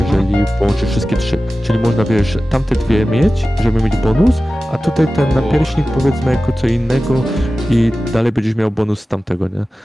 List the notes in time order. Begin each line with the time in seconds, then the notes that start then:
Already playing: G5
0.00 E2 A#4 C#5
0.12 A#1, kick, ride
0.34 A#4 C#5 F5
0.47 hi-hat pedal, ride
0.68 F4 G4 C#5, snare, ride
0.81 F3 G3 A#3 C#4
1.02 A#4, muted upright bass stroke
1.13 A#1 F4 G#4 C5, kick, ride
1.50 hi-hat pedal, ride
1.70 F4 G#4 C5
1.84 F3 G#3 C4 D4, hi-hat pedal, ride
2.06 muted upright bass stroke, ride
2.18 F1, kick, ride
2.53 hi-hat pedal, ride
2.74 F4 A#4, kick, ride
2.78 D4
2.87 C2 F3 G#3 C4 D4
3.08 A4 D5
3.12 G4
3.22 F1, kick, ride
3.43 F5, ride
3.57 F5, hi-hat pedal, ride
3.79 G5, ride
3.91 G3 A3 C4 D#4 F5, hi-hat pedal, ride
4.15 G4 A#4 D#5
4.26 D#2, kick, ride
4.38 G5
4.49 C#5 G5 A#5
4.61 hi-hat pedal, ride
4.81 A#4 C#5 G5, ride
4.96 G3 A#3 C#4 F4, ride
5.07 F5
5.18 C5 D5 G#5
5.30 A#1 G#3 C4 D4 F4, kick, ride
5.42 G5
5.52 F5, kick
5.65 hi-hat pedal, ride
5.75 G#5
5.85 G3 A#3 C#4 F4 G5, ride
5.90 A#4 C#5
5.99 D#2, hi-hat pedal, ride
6.11 F5
6.21 G5, ride
6.33 F1 C5 D#5 A5, kick, ride
6.68 ride
6.90 D#3 G3 A#3, snare, ride
7.02 G3 A3 C4 D#4, hi-hat pedal
7.14 snare
7.22 F3 G#3 D4, muted upright bass stroke, snare
7.36 A#1 F3 G#3 C4 D4, kick, crash
7.58 G#3 D4 F4, snare, ride
7.71 hi-hat pedal
7.92 F3 G#3 C4 D4 F4, ride
8.05 F4, hi-hat pedal, ride